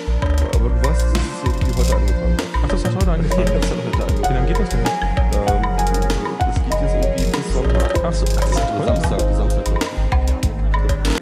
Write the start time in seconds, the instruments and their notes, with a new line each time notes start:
Already playing: analog synth pad F3 D4 A#4
0.07 sub bass A#1
0.22 sub bass D2, kick, cowbell, high woodblock
0.26 cowbell
0.30 cowbell
0.34 closed hi-hat, cowbell
0.38 cowbell
0.42 cowbell
0.45 cowbell
0.49 sub bass A#1, analog synth pad C5, kick, closed hi-hat, cowbell
0.84 closed hi-hat, high woodblock
1.00 closed hi-hat
1.15 snare, closed hi-hat
1.46 kick, closed hi-hat, high woodblock
1.50 closed hi-hat
1.54 closed hi-hat
1.58 closed hi-hat
1.61 kick, closed hi-hat
1.65 closed hi-hat
1.69 closed hi-hat
1.73 sub bass A#1, closed hi-hat
1.77 closed hi-hat
1.79 closed hi-hat
1.81 closed hi-hat
1.84 closed hi-hat
1.86 closed hi-hat
1.88 closed hi-hat
1.90 closed hi-hat, high woodblock
2.08 closed hi-hat
2.23 sub bass A#1
2.39 snare, closed hi-hat
2.54 sub bass A#1, high woodblock
2.70 sub bass F1, cowbell
2.85 sub bass A#2, closed hi-hat, cowbell
3.00 sub bass F#1, analog synth pad F#3 C#4 G#4 A#4, kick, closed hi-hat
3.30 felt piano C#5, closed hi-hat, high woodblock
3.47 closed hi-hat, cowbell
3.62 snare, closed hi-hat
3.93 kick, closed hi-hat, high woodblock
4.01 closed hi-hat
4.09 kick, closed hi-hat
4.17 closed hi-hat
4.23 sub bass F#1, felt piano F#5, closed hi-hat
4.55 closed hi-hat, high woodblock
4.71 sub bass F#1, closed hi-hat
4.85 felt piano G#5, snare, closed hi-hat
5.02 sub bass F#1, high woodblock
5.17 sub bass A#1, kick, cowbell
5.33 closed hi-hat
5.47 sub bass F#1, felt piano F#5, kick, closed hi-hat
5.63 high woodblock
5.78 felt piano G#5, closed hi-hat
5.87 closed hi-hat
5.94 closed hi-hat
6.02 closed hi-hat
6.10 snare, closed hi-hat
6.25 high woodblock
6.39 felt piano F#5, kick, closed hi-hat
6.56 kick
6.70 sub bass F#1, felt piano D#5, closed hi-hat, high woodblock
6.94 felt piano D#5
7.01 felt piano C#5, closed hi-hat
7.18 sub bass F#1, closed hi-hat
7.20 closed hi-hat
7.23 closed hi-hat
7.25 closed hi-hat
7.27 closed hi-hat
7.29 closed hi-hat
7.31 snare, closed hi-hat
7.34 closed hi-hat, high woodblock
7.49 sub bass F#1
7.64 sub bass A#1, cowbell
7.70 cowbell
7.75 cowbell
7.80 closed hi-hat, cowbell
7.85 cowbell
7.90 felt piano C5, cowbell
7.95 sub bass G#1, analog synth pad C4 D#4, kick, closed hi-hat, high woodblock
8.26 closed hi-hat
8.30 closed hi-hat
8.34 closed hi-hat
8.38 closed hi-hat
8.42 closed hi-hat, cowbell, high woodblock
8.46 closed hi-hat
8.50 closed hi-hat, high woodblock
8.54 felt piano F5, snare, closed hi-hat
8.57 closed hi-hat
8.63 high woodblock
8.87 felt piano D#5, kick
8.96 closed hi-hat
9.04 kick, closed hi-hat, high woodblock
9.18 sub bass G#1, felt piano C5, closed hi-hat
9.50 closed hi-hat
9.66 sub bass G#1, closed hi-hat, high woodblock
9.76 high woodblock
9.81 snare, closed hi-hat
9.86 high woodblock
9.97 sub bass G#1
10.12 sub bass C2, kick, cowbell, high woodblock
10.28 closed hi-hat
10.43 sub bass G#1, analog synth pad D4, kick, closed hi-hat
10.74 high woodblock
10.89 kick, closed hi-hat, cowbell
11.05 snare, closed hi-hat
11.07 snare
11.10 snare
11.13 snare